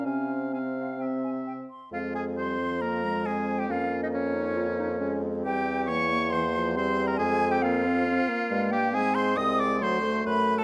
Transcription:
X:1
M:4/4
L:1/16
Q:1/4=136
K:Fm
V:1 name="Flute"
a4 a2 f2 g2 a2 g2 c'2 | f2 a2 c'4 b4 a3 g | f3 e d8- d2 z2 | g4 d'4 c'4 c'3 b |
a3 g f8- f2 g2 | [K:Ablyd] a2 c'2 e'2 d'2 c'4 =b3 =a |]
V:2 name="Oboe"
f4 f4 =e6 z2 | F2 A2 c4 B4 A3 G | F3 E D8- D2 z2 | G4 d4 c4 c3 B |
A3 G F8- F2 G2 | [K:Ablyd] A2 c2 e2 d2 c4 =B3 =A |]
V:3 name="Clarinet"
D4 C8- C2 z2 | C8 B,2 A,6 | D4 D2 E2 F2 E2 D2 C2- | C4 B,2 B,6 C4 |
C8- C2 z2 A,2 B,2 | [K:Ablyd] C4 C4 =A,8 |]
V:4 name="French horn" clef=bass
C4 C4 C6 z2 | A,4 G,2 F,6 C4 | B,12 A,4 | G,4 =E,4 E,2 F,2 G,4 |
A,4 B,2 C2 C2 B,4 z2 | [K:Ablyd] A,4 A,4 ^F,2 =A,2 A,4 |]
V:5 name="Bassoon" clef=bass
C,12- C,2 z2 | F,,16 | F,,16 | =E,,16 |
F,,8- F,,2 z2 G,,4 | [K:Ablyd] A,,4 C,,4 D,,4 ^F,,4 |]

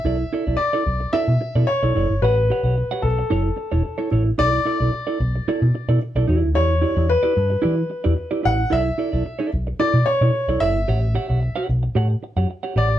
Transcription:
X:1
M:4/4
L:1/16
Q:1/4=111
K:Bm
V:1 name="Grand piano"
e4 d4 e4 c4 | B6 A8 z2 | d12 z4 | c4 B8- B2 f2 |
e6 z2 d2 c4 e2- | e6 z8 d2 |]
V:2 name="Clean electric guitar"
[EAd] z [EAd] [EAd] z [EAd] z2 [EAd] z2 [EAd] z [EAd] [EAd] z | [Gcf] z [Gcf] [Gcf] z [Gcf] z2 [EAc] z2 [EAc] z [EAc] [EAc] z | [EAd] z [EAd] [EAd] z [EAd] z2 [EAd] z2 [EAd] z [EAd] [EGd] z | [EGd] z [EGd] [EGd] z [EGd] z2 [EGd] z2 [EGd] z [EGd] [EGd] z |
[EAd] z [EAd] [EAd] z [EAd] z2 [EAd] z2 [EAd] z [EAd] [EAd] z | [Gcf] z [Gcf] [Gcf] z [Gcf] z2 [Gcf] z2 [Gcf] z [Gcf] [Gcf] z |]
V:3 name="Picked electric bass" clef=bass
B,,,2 z B,,, z2 B,,,2 z B,, z B,, z B,,, F,,, G,,, | A,,,3 B,,,2 z B,,,2 F,,,2 z E,,, z2 A,,,2 | B,,,2 z B,,, z2 B,,,2 z B,, z B,, z B,,, E,, D,, | E,,3 E,,2 z G,,2 E,2 z E,, z2 A,,,2 |
B,,,2 z B,,, z2 B,,,2 z B,, z B,, z B,,, F,,, G,,, | A,,,3 B,,,2 z B,,,2 A,,2 z F,, z2 A,,,2 |]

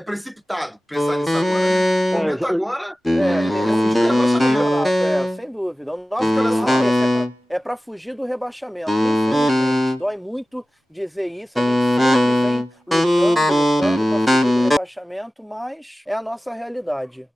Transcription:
X:1
M:3/4
L:1/16
Q:"Swing" 1/4=134
K:Dmix
V:1 name="Baritone saxophone" clef=bass
z8 D,2 E,2 | F,8 z4 | z2 E,,2 F,,2 ^G,,2 A,,2 _B,,2 | B,,2 C,2 D,2 F,4- F, z |
z6 A,,4 C,2 | B,,4 z8 | z6 A,,4 D,2 | C,4 z8 |
z6 B,,4 C,2 | B,,4 z2 E,2 =F,2 _E,2 | D,2 F,,2 A,,2 C,2 B,,2 D,2 |]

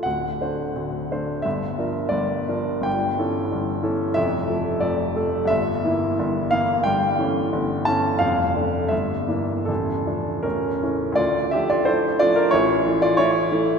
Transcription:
X:1
M:2/4
L:1/16
Q:1/4=88
K:Dm
V:1 name="Grand piano"
^f8 | e4 d4 | g8 | e4 d4 |
e6 f2 | g6 a2 | f4 e4 | A4 [^CB]4 |
[Fd]2 [Ge] [Fd] [Ec]2 [Fd] [DB] | [E^c]3 [Fd] [Ec]4 |]
V:2 name="Grand piano" clef=bass
[D,,,D,,]2 [A,Dc]2 [D,,,D,,]2 [A,Dc]2 | [G,,,G,,]2 [F,DB]2 [G,,,G,,]2 [F,DB]2 | [G,,,G,,]2 [E,^CA]2 [G,,,G,,]2 [E,CA]2 | [F,,,F,,]2 [F,A,A]2 [F,,,F,,]2 [F,A,A]2 |
[G,,,G,,]2 [E,B,E]2 [G,,,G,,]2 [E,B,E]2 | [G,,,G,,]2 [E,A,^C]2 [G,,,G,,]2 [E,A,C]2 | [F,,,F,,]2 [D,A,D]2 [G,,,G,,]2 [E,B,D]2 | [A,,,,A,,,]2 [F,A,D]2 [A,,,,A,,,]2 [E,A,^C]2 |
D,,2 [F,A,D]2 [F,A,D]2 [F,A,D]2 | A,,,2 [E,A,E]2 [E,A,]2 [E,A,E]2 |]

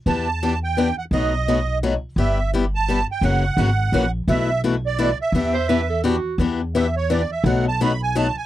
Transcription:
X:1
M:3/4
L:1/16
Q:"Swing" 1/4=170
K:Em
V:1 name="Accordion"
a6 g4 f2 | ^d8 z4 | e4 z2 a4 g2 | f8- f2 z2 |
e4 z2 d4 e2- | e8 z4 | z4 e2 ^c2 d2 e2 | f2 a2 b2 ^g2 a2 g2 |]
V:2 name="Clarinet"
z12 | z12 | z12 | z12 |
z12 | z2 c2 B2 A2 F4 | z12 | z12 |]
V:3 name="Steel-string acoustic guitar"
[E,B,DG]2 z2 [E,B,DG] z3 [E,B,DG] z3 | [B,,F,A,^DF]2 z2 [B,,F,A,DF] z3 [B,,F,A,DF] z3 | [G,B,EG]2 z2 [G,B,EG] z3 [G,B,EG] z3 | [^C,E,^A,^CF]2 z2 [C,E,A,CF] z3 [C,E,A,CF] z3 |
[B,,E,A,EF]2 z2 [B,,E,A,EF] z3 [B,,E,A,EF] z3 | [E,B,DG]2 z2 [E,B,DG] z3 [E,B,DG] z3 | [E,B,DG]2 z2 [E,B,DG] z3 [E,B,DG] z3 | [B,,F,A,^DF]2 z2 [B,,F,A,DF] z3 [B,,F,A,DF] z3 |]
V:4 name="Upright bass" clef=bass
E,,12 | B,,,12 | G,,,12 | F,,,4 ^G,,,4 ^A,,,4 |
B,,,12 | E,,12 | E,,12 | B,,,12 |]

